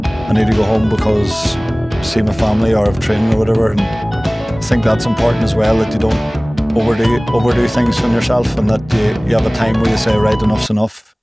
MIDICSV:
0, 0, Header, 1, 6, 480
1, 0, Start_track
1, 0, Key_signature, 4, "major"
1, 0, Tempo, 466563
1, 58, Time_signature, 4, 2, 24, 8
1, 10970, End_track
2, 0, Start_track
2, 0, Title_t, "Clean electric guitar"
2, 0, Program_c, 0, 27
2, 47, Note_on_c, 0, 80, 92
2, 361, Note_off_c, 0, 80, 0
2, 365, Note_on_c, 0, 78, 79
2, 533, Note_off_c, 0, 78, 0
2, 533, Note_on_c, 0, 76, 83
2, 717, Note_off_c, 0, 76, 0
2, 717, Note_on_c, 0, 73, 82
2, 860, Note_off_c, 0, 73, 0
2, 860, Note_on_c, 0, 71, 75
2, 1016, Note_off_c, 0, 71, 0
2, 1043, Note_on_c, 0, 68, 89
2, 1182, Note_off_c, 0, 68, 0
2, 1186, Note_on_c, 0, 66, 76
2, 1339, Note_off_c, 0, 66, 0
2, 1344, Note_on_c, 0, 64, 71
2, 1493, Note_off_c, 0, 64, 0
2, 1505, Note_on_c, 0, 64, 88
2, 2435, Note_off_c, 0, 64, 0
2, 3892, Note_on_c, 0, 80, 93
2, 4208, Note_off_c, 0, 80, 0
2, 4237, Note_on_c, 0, 78, 73
2, 4385, Note_off_c, 0, 78, 0
2, 4391, Note_on_c, 0, 76, 82
2, 4530, Note_on_c, 0, 73, 84
2, 4542, Note_off_c, 0, 76, 0
2, 4700, Note_off_c, 0, 73, 0
2, 4700, Note_on_c, 0, 71, 76
2, 4848, Note_off_c, 0, 71, 0
2, 4848, Note_on_c, 0, 68, 84
2, 5010, Note_off_c, 0, 68, 0
2, 5039, Note_on_c, 0, 66, 84
2, 5186, Note_off_c, 0, 66, 0
2, 5193, Note_on_c, 0, 64, 84
2, 5332, Note_off_c, 0, 64, 0
2, 5344, Note_on_c, 0, 64, 88
2, 6273, Note_off_c, 0, 64, 0
2, 7252, Note_on_c, 0, 83, 97
2, 7372, Note_off_c, 0, 83, 0
2, 7378, Note_on_c, 0, 80, 86
2, 7488, Note_off_c, 0, 80, 0
2, 7488, Note_on_c, 0, 83, 79
2, 7609, Note_off_c, 0, 83, 0
2, 7611, Note_on_c, 0, 78, 90
2, 7731, Note_off_c, 0, 78, 0
2, 7735, Note_on_c, 0, 73, 86
2, 7965, Note_off_c, 0, 73, 0
2, 7969, Note_on_c, 0, 71, 90
2, 8438, Note_off_c, 0, 71, 0
2, 9892, Note_on_c, 0, 71, 91
2, 10011, Note_off_c, 0, 71, 0
2, 10022, Note_on_c, 0, 73, 89
2, 10136, Note_off_c, 0, 73, 0
2, 10153, Note_on_c, 0, 78, 82
2, 10257, Note_off_c, 0, 78, 0
2, 10257, Note_on_c, 0, 80, 98
2, 10374, Note_off_c, 0, 80, 0
2, 10389, Note_on_c, 0, 83, 86
2, 10606, Note_off_c, 0, 83, 0
2, 10619, Note_on_c, 0, 83, 97
2, 10970, Note_off_c, 0, 83, 0
2, 10970, End_track
3, 0, Start_track
3, 0, Title_t, "Transistor combo organ"
3, 0, Program_c, 1, 18
3, 42, Note_on_c, 1, 68, 67
3, 46, Note_on_c, 1, 59, 59
3, 49, Note_on_c, 1, 52, 63
3, 1956, Note_off_c, 1, 59, 0
3, 1976, Note_on_c, 1, 61, 55
3, 3856, Note_off_c, 1, 68, 0
3, 3860, Note_off_c, 1, 52, 0
3, 3880, Note_off_c, 1, 61, 0
3, 3887, Note_on_c, 1, 59, 65
3, 3892, Note_on_c, 1, 49, 60
3, 3899, Note_on_c, 1, 57, 55
3, 5794, Note_off_c, 1, 59, 0
3, 5797, Note_off_c, 1, 49, 0
3, 5828, Note_on_c, 1, 66, 71
3, 5842, Note_on_c, 1, 50, 61
3, 7723, Note_off_c, 1, 66, 0
3, 7730, Note_off_c, 1, 50, 0
3, 7736, Note_on_c, 1, 51, 61
3, 7739, Note_on_c, 1, 59, 65
3, 10970, Note_off_c, 1, 51, 0
3, 10970, Note_off_c, 1, 57, 0
3, 10970, Note_off_c, 1, 59, 0
3, 10970, End_track
4, 0, Start_track
4, 0, Title_t, "Overdriven electric guitar"
4, 0, Program_c, 2, 29
4, 42, Note_on_c, 2, 40, 78
4, 49, Note_on_c, 2, 47, 90
4, 51, Note_on_c, 2, 52, 98
4, 275, Note_off_c, 2, 47, 0
4, 276, Note_off_c, 2, 40, 0
4, 281, Note_off_c, 2, 52, 0
4, 286, Note_on_c, 2, 40, 66
4, 287, Note_on_c, 2, 47, 79
4, 509, Note_off_c, 2, 40, 0
4, 509, Note_off_c, 2, 47, 0
4, 525, Note_on_c, 2, 40, 75
4, 532, Note_on_c, 2, 47, 84
4, 535, Note_on_c, 2, 52, 90
4, 758, Note_off_c, 2, 40, 0
4, 762, Note_off_c, 2, 47, 0
4, 763, Note_off_c, 2, 52, 0
4, 769, Note_on_c, 2, 40, 64
4, 772, Note_on_c, 2, 47, 65
4, 991, Note_off_c, 2, 40, 0
4, 993, Note_off_c, 2, 47, 0
4, 1004, Note_on_c, 2, 40, 63
4, 1004, Note_on_c, 2, 47, 77
4, 1229, Note_off_c, 2, 40, 0
4, 1229, Note_off_c, 2, 47, 0
4, 1244, Note_on_c, 2, 40, 67
4, 1245, Note_on_c, 2, 47, 79
4, 1461, Note_off_c, 2, 40, 0
4, 1464, Note_off_c, 2, 47, 0
4, 1473, Note_on_c, 2, 40, 88
4, 1476, Note_on_c, 2, 47, 82
4, 1484, Note_on_c, 2, 52, 89
4, 1708, Note_off_c, 2, 40, 0
4, 1712, Note_off_c, 2, 47, 0
4, 1718, Note_off_c, 2, 52, 0
4, 1721, Note_on_c, 2, 40, 65
4, 1724, Note_on_c, 2, 47, 70
4, 1947, Note_off_c, 2, 40, 0
4, 1949, Note_off_c, 2, 47, 0
4, 1958, Note_on_c, 2, 40, 87
4, 1961, Note_on_c, 2, 47, 84
4, 1967, Note_on_c, 2, 52, 97
4, 2196, Note_off_c, 2, 40, 0
4, 2197, Note_off_c, 2, 47, 0
4, 2200, Note_off_c, 2, 52, 0
4, 2211, Note_on_c, 2, 47, 72
4, 2213, Note_on_c, 2, 40, 66
4, 2433, Note_off_c, 2, 47, 0
4, 2434, Note_off_c, 2, 40, 0
4, 2446, Note_on_c, 2, 40, 82
4, 2453, Note_on_c, 2, 47, 80
4, 2461, Note_on_c, 2, 52, 90
4, 2680, Note_off_c, 2, 40, 0
4, 2684, Note_off_c, 2, 47, 0
4, 2687, Note_off_c, 2, 52, 0
4, 2692, Note_on_c, 2, 40, 64
4, 2695, Note_on_c, 2, 47, 66
4, 2913, Note_off_c, 2, 40, 0
4, 2915, Note_off_c, 2, 47, 0
4, 2939, Note_on_c, 2, 40, 67
4, 2942, Note_on_c, 2, 47, 73
4, 3148, Note_off_c, 2, 40, 0
4, 3154, Note_off_c, 2, 47, 0
4, 3161, Note_on_c, 2, 40, 84
4, 3166, Note_on_c, 2, 47, 90
4, 3175, Note_on_c, 2, 52, 100
4, 3397, Note_off_c, 2, 40, 0
4, 3400, Note_off_c, 2, 47, 0
4, 3404, Note_off_c, 2, 52, 0
4, 3417, Note_on_c, 2, 40, 60
4, 3419, Note_on_c, 2, 47, 77
4, 3636, Note_off_c, 2, 40, 0
4, 3637, Note_off_c, 2, 47, 0
4, 3651, Note_on_c, 2, 40, 66
4, 3654, Note_on_c, 2, 47, 70
4, 3873, Note_off_c, 2, 40, 0
4, 3874, Note_off_c, 2, 47, 0
4, 3893, Note_on_c, 2, 45, 81
4, 3895, Note_on_c, 2, 52, 87
4, 3899, Note_on_c, 2, 57, 89
4, 4113, Note_off_c, 2, 45, 0
4, 4121, Note_off_c, 2, 52, 0
4, 4125, Note_on_c, 2, 45, 64
4, 4126, Note_off_c, 2, 57, 0
4, 4133, Note_on_c, 2, 52, 77
4, 4350, Note_off_c, 2, 45, 0
4, 4354, Note_off_c, 2, 52, 0
4, 4368, Note_on_c, 2, 45, 76
4, 4375, Note_on_c, 2, 52, 93
4, 4380, Note_on_c, 2, 57, 91
4, 4597, Note_off_c, 2, 45, 0
4, 4600, Note_off_c, 2, 52, 0
4, 4607, Note_off_c, 2, 57, 0
4, 4610, Note_on_c, 2, 45, 65
4, 4613, Note_on_c, 2, 52, 67
4, 4832, Note_off_c, 2, 45, 0
4, 4833, Note_off_c, 2, 52, 0
4, 4843, Note_on_c, 2, 45, 64
4, 4848, Note_on_c, 2, 52, 74
4, 5068, Note_off_c, 2, 45, 0
4, 5071, Note_off_c, 2, 52, 0
4, 5081, Note_on_c, 2, 45, 65
4, 5087, Note_on_c, 2, 52, 69
4, 5307, Note_off_c, 2, 45, 0
4, 5310, Note_off_c, 2, 52, 0
4, 5327, Note_on_c, 2, 45, 81
4, 5336, Note_on_c, 2, 52, 89
4, 5338, Note_on_c, 2, 57, 98
4, 5548, Note_off_c, 2, 45, 0
4, 5554, Note_off_c, 2, 52, 0
4, 5560, Note_on_c, 2, 45, 63
4, 5565, Note_off_c, 2, 57, 0
4, 5566, Note_on_c, 2, 52, 73
4, 5786, Note_off_c, 2, 45, 0
4, 5789, Note_off_c, 2, 52, 0
4, 5793, Note_on_c, 2, 50, 84
4, 5801, Note_on_c, 2, 57, 99
4, 5803, Note_on_c, 2, 62, 95
4, 6025, Note_off_c, 2, 50, 0
4, 6031, Note_off_c, 2, 57, 0
4, 6038, Note_off_c, 2, 62, 0
4, 6038, Note_on_c, 2, 50, 61
4, 6044, Note_on_c, 2, 57, 74
4, 6260, Note_off_c, 2, 50, 0
4, 6268, Note_off_c, 2, 57, 0
4, 6273, Note_on_c, 2, 50, 82
4, 6282, Note_on_c, 2, 57, 91
4, 6285, Note_on_c, 2, 62, 99
4, 6510, Note_off_c, 2, 50, 0
4, 6514, Note_off_c, 2, 57, 0
4, 6518, Note_off_c, 2, 62, 0
4, 6522, Note_on_c, 2, 50, 70
4, 6526, Note_on_c, 2, 57, 71
4, 6747, Note_off_c, 2, 50, 0
4, 6749, Note_off_c, 2, 57, 0
4, 6765, Note_on_c, 2, 57, 83
4, 6766, Note_on_c, 2, 50, 74
4, 6976, Note_off_c, 2, 50, 0
4, 6981, Note_off_c, 2, 57, 0
4, 6988, Note_on_c, 2, 50, 81
4, 6993, Note_on_c, 2, 57, 93
4, 6997, Note_on_c, 2, 62, 107
4, 7218, Note_off_c, 2, 50, 0
4, 7225, Note_off_c, 2, 57, 0
4, 7230, Note_on_c, 2, 50, 74
4, 7234, Note_off_c, 2, 62, 0
4, 7237, Note_on_c, 2, 57, 76
4, 7460, Note_off_c, 2, 50, 0
4, 7464, Note_off_c, 2, 57, 0
4, 7475, Note_on_c, 2, 50, 63
4, 7477, Note_on_c, 2, 57, 80
4, 7697, Note_off_c, 2, 57, 0
4, 7701, Note_off_c, 2, 50, 0
4, 7701, Note_on_c, 2, 47, 93
4, 7705, Note_on_c, 2, 51, 96
4, 7710, Note_on_c, 2, 57, 93
4, 7937, Note_off_c, 2, 47, 0
4, 7942, Note_off_c, 2, 51, 0
4, 7949, Note_off_c, 2, 57, 0
4, 7949, Note_on_c, 2, 47, 67
4, 7955, Note_on_c, 2, 51, 76
4, 8176, Note_off_c, 2, 47, 0
4, 8182, Note_off_c, 2, 51, 0
4, 8188, Note_on_c, 2, 47, 88
4, 8195, Note_on_c, 2, 51, 98
4, 8201, Note_on_c, 2, 57, 104
4, 8420, Note_off_c, 2, 47, 0
4, 8426, Note_off_c, 2, 51, 0
4, 8432, Note_on_c, 2, 47, 66
4, 8435, Note_off_c, 2, 57, 0
4, 8439, Note_on_c, 2, 51, 73
4, 8661, Note_off_c, 2, 47, 0
4, 8664, Note_off_c, 2, 51, 0
4, 8680, Note_on_c, 2, 47, 72
4, 8682, Note_on_c, 2, 51, 77
4, 8905, Note_off_c, 2, 47, 0
4, 8905, Note_off_c, 2, 51, 0
4, 8922, Note_on_c, 2, 47, 73
4, 8926, Note_on_c, 2, 51, 78
4, 9145, Note_off_c, 2, 47, 0
4, 9147, Note_off_c, 2, 51, 0
4, 9156, Note_on_c, 2, 47, 97
4, 9170, Note_on_c, 2, 57, 98
4, 9172, Note_on_c, 2, 51, 92
4, 9392, Note_off_c, 2, 47, 0
4, 9396, Note_off_c, 2, 51, 0
4, 9399, Note_off_c, 2, 57, 0
4, 9408, Note_on_c, 2, 47, 73
4, 9409, Note_on_c, 2, 51, 82
4, 9628, Note_off_c, 2, 47, 0
4, 9629, Note_off_c, 2, 51, 0
4, 9645, Note_on_c, 2, 47, 91
4, 9653, Note_on_c, 2, 51, 96
4, 9660, Note_on_c, 2, 57, 105
4, 9877, Note_off_c, 2, 47, 0
4, 9881, Note_off_c, 2, 51, 0
4, 9884, Note_off_c, 2, 57, 0
4, 9889, Note_on_c, 2, 47, 80
4, 9902, Note_on_c, 2, 51, 80
4, 10109, Note_off_c, 2, 47, 0
4, 10116, Note_off_c, 2, 51, 0
4, 10125, Note_on_c, 2, 47, 86
4, 10129, Note_on_c, 2, 51, 89
4, 10136, Note_on_c, 2, 57, 92
4, 10357, Note_off_c, 2, 47, 0
4, 10359, Note_off_c, 2, 51, 0
4, 10362, Note_off_c, 2, 57, 0
4, 10371, Note_on_c, 2, 47, 72
4, 10374, Note_on_c, 2, 51, 73
4, 10591, Note_off_c, 2, 47, 0
4, 10592, Note_off_c, 2, 51, 0
4, 10612, Note_on_c, 2, 47, 67
4, 10620, Note_on_c, 2, 51, 74
4, 10831, Note_off_c, 2, 47, 0
4, 10835, Note_off_c, 2, 51, 0
4, 10855, Note_on_c, 2, 47, 96
4, 10863, Note_on_c, 2, 57, 102
4, 10864, Note_on_c, 2, 51, 90
4, 10970, Note_off_c, 2, 47, 0
4, 10970, Note_off_c, 2, 51, 0
4, 10970, Note_off_c, 2, 57, 0
4, 10970, End_track
5, 0, Start_track
5, 0, Title_t, "Fingered electric bass"
5, 0, Program_c, 3, 33
5, 54, Note_on_c, 3, 28, 89
5, 219, Note_off_c, 3, 28, 0
5, 290, Note_on_c, 3, 28, 81
5, 457, Note_off_c, 3, 28, 0
5, 532, Note_on_c, 3, 28, 87
5, 698, Note_off_c, 3, 28, 0
5, 773, Note_on_c, 3, 28, 85
5, 939, Note_off_c, 3, 28, 0
5, 1011, Note_on_c, 3, 28, 92
5, 1341, Note_off_c, 3, 28, 0
5, 1489, Note_on_c, 3, 28, 86
5, 1657, Note_off_c, 3, 28, 0
5, 1726, Note_on_c, 3, 28, 81
5, 1895, Note_off_c, 3, 28, 0
5, 1976, Note_on_c, 3, 28, 89
5, 2141, Note_off_c, 3, 28, 0
5, 2209, Note_on_c, 3, 28, 77
5, 2377, Note_off_c, 3, 28, 0
5, 2457, Note_on_c, 3, 28, 86
5, 2622, Note_off_c, 3, 28, 0
5, 2689, Note_on_c, 3, 28, 75
5, 2857, Note_off_c, 3, 28, 0
5, 2936, Note_on_c, 3, 28, 88
5, 3265, Note_off_c, 3, 28, 0
5, 3412, Note_on_c, 3, 28, 87
5, 3579, Note_off_c, 3, 28, 0
5, 3654, Note_on_c, 3, 28, 79
5, 3820, Note_off_c, 3, 28, 0
5, 3892, Note_on_c, 3, 33, 84
5, 4058, Note_off_c, 3, 33, 0
5, 4134, Note_on_c, 3, 33, 80
5, 4300, Note_off_c, 3, 33, 0
5, 4375, Note_on_c, 3, 33, 85
5, 4540, Note_off_c, 3, 33, 0
5, 4618, Note_on_c, 3, 33, 79
5, 4782, Note_off_c, 3, 33, 0
5, 4853, Note_on_c, 3, 33, 93
5, 5182, Note_off_c, 3, 33, 0
5, 5336, Note_on_c, 3, 33, 86
5, 5501, Note_off_c, 3, 33, 0
5, 5572, Note_on_c, 3, 37, 85
5, 5738, Note_off_c, 3, 37, 0
5, 5814, Note_on_c, 3, 38, 91
5, 5979, Note_off_c, 3, 38, 0
5, 6043, Note_on_c, 3, 38, 80
5, 6212, Note_off_c, 3, 38, 0
5, 6288, Note_on_c, 3, 38, 94
5, 6455, Note_off_c, 3, 38, 0
5, 6525, Note_on_c, 3, 38, 82
5, 6693, Note_off_c, 3, 38, 0
5, 6771, Note_on_c, 3, 38, 96
5, 7100, Note_off_c, 3, 38, 0
5, 7252, Note_on_c, 3, 38, 85
5, 7417, Note_off_c, 3, 38, 0
5, 7486, Note_on_c, 3, 37, 83
5, 7653, Note_off_c, 3, 37, 0
5, 7729, Note_on_c, 3, 35, 93
5, 7895, Note_off_c, 3, 35, 0
5, 7964, Note_on_c, 3, 35, 87
5, 8132, Note_off_c, 3, 35, 0
5, 8213, Note_on_c, 3, 35, 93
5, 8378, Note_off_c, 3, 35, 0
5, 8452, Note_on_c, 3, 35, 87
5, 8617, Note_off_c, 3, 35, 0
5, 8694, Note_on_c, 3, 35, 91
5, 9021, Note_off_c, 3, 35, 0
5, 9174, Note_on_c, 3, 35, 98
5, 9338, Note_off_c, 3, 35, 0
5, 9412, Note_on_c, 3, 35, 81
5, 9577, Note_off_c, 3, 35, 0
5, 9660, Note_on_c, 3, 35, 91
5, 9822, Note_off_c, 3, 35, 0
5, 9894, Note_on_c, 3, 35, 90
5, 10058, Note_off_c, 3, 35, 0
5, 10139, Note_on_c, 3, 35, 96
5, 10302, Note_off_c, 3, 35, 0
5, 10370, Note_on_c, 3, 35, 88
5, 10536, Note_off_c, 3, 35, 0
5, 10616, Note_on_c, 3, 35, 96
5, 10944, Note_off_c, 3, 35, 0
5, 10970, End_track
6, 0, Start_track
6, 0, Title_t, "Drums"
6, 55, Note_on_c, 9, 36, 104
6, 56, Note_on_c, 9, 43, 80
6, 158, Note_off_c, 9, 36, 0
6, 159, Note_off_c, 9, 43, 0
6, 415, Note_on_c, 9, 43, 78
6, 517, Note_off_c, 9, 43, 0
6, 534, Note_on_c, 9, 36, 94
6, 537, Note_on_c, 9, 38, 67
6, 637, Note_off_c, 9, 36, 0
6, 640, Note_off_c, 9, 38, 0
6, 772, Note_on_c, 9, 43, 78
6, 875, Note_off_c, 9, 43, 0
6, 1014, Note_on_c, 9, 36, 111
6, 1117, Note_off_c, 9, 36, 0
6, 1123, Note_on_c, 9, 43, 80
6, 1123, Note_on_c, 9, 47, 70
6, 1226, Note_off_c, 9, 43, 0
6, 1226, Note_off_c, 9, 47, 0
6, 1489, Note_on_c, 9, 47, 71
6, 1494, Note_on_c, 9, 36, 107
6, 1496, Note_on_c, 9, 38, 72
6, 1592, Note_off_c, 9, 47, 0
6, 1596, Note_off_c, 9, 36, 0
6, 1599, Note_off_c, 9, 38, 0
6, 1612, Note_on_c, 9, 47, 74
6, 1715, Note_off_c, 9, 47, 0
6, 1733, Note_on_c, 9, 43, 76
6, 1733, Note_on_c, 9, 47, 72
6, 1836, Note_off_c, 9, 43, 0
6, 1836, Note_off_c, 9, 47, 0
6, 1972, Note_on_c, 9, 43, 77
6, 1976, Note_on_c, 9, 36, 100
6, 2075, Note_off_c, 9, 43, 0
6, 2079, Note_off_c, 9, 36, 0
6, 2338, Note_on_c, 9, 43, 80
6, 2441, Note_off_c, 9, 43, 0
6, 2457, Note_on_c, 9, 36, 96
6, 2468, Note_on_c, 9, 38, 75
6, 2560, Note_off_c, 9, 36, 0
6, 2570, Note_off_c, 9, 38, 0
6, 2691, Note_on_c, 9, 43, 77
6, 2794, Note_off_c, 9, 43, 0
6, 2938, Note_on_c, 9, 36, 103
6, 3040, Note_off_c, 9, 36, 0
6, 3052, Note_on_c, 9, 43, 78
6, 3155, Note_off_c, 9, 43, 0
6, 3416, Note_on_c, 9, 36, 102
6, 3416, Note_on_c, 9, 47, 76
6, 3519, Note_off_c, 9, 36, 0
6, 3519, Note_off_c, 9, 47, 0
6, 3650, Note_on_c, 9, 43, 78
6, 3650, Note_on_c, 9, 47, 74
6, 3753, Note_off_c, 9, 43, 0
6, 3753, Note_off_c, 9, 47, 0
6, 3889, Note_on_c, 9, 43, 77
6, 3895, Note_on_c, 9, 36, 101
6, 3992, Note_off_c, 9, 43, 0
6, 3998, Note_off_c, 9, 36, 0
6, 4254, Note_on_c, 9, 43, 82
6, 4356, Note_off_c, 9, 43, 0
6, 4373, Note_on_c, 9, 39, 85
6, 4377, Note_on_c, 9, 36, 98
6, 4381, Note_on_c, 9, 38, 76
6, 4476, Note_off_c, 9, 39, 0
6, 4480, Note_off_c, 9, 36, 0
6, 4484, Note_off_c, 9, 38, 0
6, 4616, Note_on_c, 9, 39, 56
6, 4616, Note_on_c, 9, 43, 79
6, 4719, Note_off_c, 9, 39, 0
6, 4719, Note_off_c, 9, 43, 0
6, 4856, Note_on_c, 9, 36, 102
6, 4959, Note_off_c, 9, 36, 0
6, 4971, Note_on_c, 9, 43, 80
6, 4971, Note_on_c, 9, 47, 75
6, 5073, Note_off_c, 9, 43, 0
6, 5073, Note_off_c, 9, 47, 0
6, 5333, Note_on_c, 9, 47, 78
6, 5335, Note_on_c, 9, 36, 99
6, 5337, Note_on_c, 9, 39, 74
6, 5340, Note_on_c, 9, 38, 80
6, 5436, Note_off_c, 9, 47, 0
6, 5438, Note_off_c, 9, 36, 0
6, 5440, Note_off_c, 9, 39, 0
6, 5443, Note_off_c, 9, 38, 0
6, 5453, Note_on_c, 9, 47, 77
6, 5556, Note_off_c, 9, 47, 0
6, 5570, Note_on_c, 9, 43, 81
6, 5570, Note_on_c, 9, 47, 76
6, 5673, Note_off_c, 9, 43, 0
6, 5673, Note_off_c, 9, 47, 0
6, 5804, Note_on_c, 9, 43, 85
6, 5813, Note_on_c, 9, 36, 108
6, 5907, Note_off_c, 9, 43, 0
6, 5916, Note_off_c, 9, 36, 0
6, 6175, Note_on_c, 9, 43, 81
6, 6278, Note_off_c, 9, 43, 0
6, 6288, Note_on_c, 9, 39, 77
6, 6293, Note_on_c, 9, 36, 103
6, 6296, Note_on_c, 9, 38, 73
6, 6391, Note_off_c, 9, 39, 0
6, 6396, Note_off_c, 9, 36, 0
6, 6399, Note_off_c, 9, 38, 0
6, 6532, Note_on_c, 9, 43, 79
6, 6635, Note_off_c, 9, 43, 0
6, 6773, Note_on_c, 9, 36, 107
6, 6876, Note_off_c, 9, 36, 0
6, 6893, Note_on_c, 9, 43, 81
6, 6996, Note_off_c, 9, 43, 0
6, 7244, Note_on_c, 9, 47, 79
6, 7251, Note_on_c, 9, 36, 107
6, 7255, Note_on_c, 9, 39, 81
6, 7347, Note_off_c, 9, 47, 0
6, 7354, Note_off_c, 9, 36, 0
6, 7358, Note_off_c, 9, 39, 0
6, 7486, Note_on_c, 9, 43, 83
6, 7486, Note_on_c, 9, 47, 72
6, 7589, Note_off_c, 9, 43, 0
6, 7589, Note_off_c, 9, 47, 0
6, 7731, Note_on_c, 9, 43, 81
6, 7732, Note_on_c, 9, 36, 109
6, 7834, Note_off_c, 9, 43, 0
6, 7835, Note_off_c, 9, 36, 0
6, 8089, Note_on_c, 9, 43, 83
6, 8192, Note_off_c, 9, 43, 0
6, 8207, Note_on_c, 9, 39, 92
6, 8212, Note_on_c, 9, 36, 102
6, 8218, Note_on_c, 9, 38, 74
6, 8309, Note_off_c, 9, 39, 0
6, 8315, Note_off_c, 9, 36, 0
6, 8320, Note_off_c, 9, 38, 0
6, 8454, Note_on_c, 9, 43, 84
6, 8557, Note_off_c, 9, 43, 0
6, 8696, Note_on_c, 9, 36, 113
6, 8798, Note_off_c, 9, 36, 0
6, 8819, Note_on_c, 9, 43, 86
6, 8819, Note_on_c, 9, 47, 71
6, 8922, Note_off_c, 9, 43, 0
6, 8922, Note_off_c, 9, 47, 0
6, 9169, Note_on_c, 9, 39, 98
6, 9175, Note_on_c, 9, 36, 112
6, 9178, Note_on_c, 9, 47, 74
6, 9185, Note_on_c, 9, 38, 75
6, 9272, Note_off_c, 9, 39, 0
6, 9278, Note_off_c, 9, 36, 0
6, 9281, Note_off_c, 9, 47, 0
6, 9288, Note_off_c, 9, 38, 0
6, 9302, Note_on_c, 9, 47, 86
6, 9405, Note_off_c, 9, 47, 0
6, 9419, Note_on_c, 9, 43, 83
6, 9419, Note_on_c, 9, 47, 77
6, 9522, Note_off_c, 9, 43, 0
6, 9522, Note_off_c, 9, 47, 0
6, 9657, Note_on_c, 9, 36, 109
6, 9661, Note_on_c, 9, 43, 86
6, 9760, Note_off_c, 9, 36, 0
6, 9764, Note_off_c, 9, 43, 0
6, 10026, Note_on_c, 9, 43, 82
6, 10129, Note_off_c, 9, 43, 0
6, 10137, Note_on_c, 9, 39, 109
6, 10139, Note_on_c, 9, 36, 100
6, 10147, Note_on_c, 9, 38, 73
6, 10239, Note_off_c, 9, 39, 0
6, 10242, Note_off_c, 9, 36, 0
6, 10250, Note_off_c, 9, 38, 0
6, 10380, Note_on_c, 9, 43, 78
6, 10381, Note_on_c, 9, 39, 72
6, 10483, Note_off_c, 9, 43, 0
6, 10484, Note_off_c, 9, 39, 0
6, 10619, Note_on_c, 9, 36, 116
6, 10722, Note_off_c, 9, 36, 0
6, 10741, Note_on_c, 9, 43, 83
6, 10844, Note_off_c, 9, 43, 0
6, 10970, End_track
0, 0, End_of_file